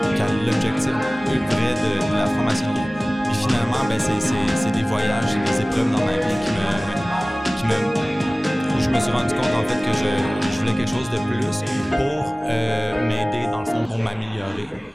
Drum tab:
HH |x-x-x-x-x-x-x-o-|x-x-x-x-x-x-x-o-|x-x-x-x-x-x-x-o-|x-x-x-x-x-x-x-o-|
SD |----o-------o---|----o-------o---|----o-------o---|----o-------o---|
T1 |----------------|----------------|----------------|----------------|
T2 |----------------|----------------|----------------|----------------|
FT |----------------|----------------|----------------|----------------|
BD |o-o---o---o-----|o-o---o-o-------|o-o---o---o-----|o-o---o-o-------|

HH |x-x-x-x-x-x-x-o-|x-x-x-x-x-x-x-o-|----------------|
SD |----o-------o---|----o-----------|----------------|
T1 |----------------|------------o---|----------------|
T2 |----------------|--------------o-|----------------|
FT |----------------|---------------o|----------------|
BD |o-o---o---o-----|o-o---o-o-------|----------------|